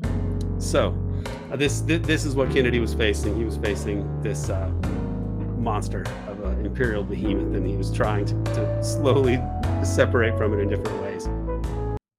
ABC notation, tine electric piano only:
X:1
M:6/8
L:1/8
Q:3/8=50
K:G#phr
V:1 name="Tine electric piano"
[E,A,B,CG]6 | [E,=F,A,=CE=G]6 | [F,B,CDA^A]6 | [=G,=C=DEB]6 |
[A,B,CEg]6 |]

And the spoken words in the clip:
so uh, this th- this is what Kennedy was facing. He was facing this uh, monster of an imperial behemoth, and he was trying to to slowly separate from it in different ways.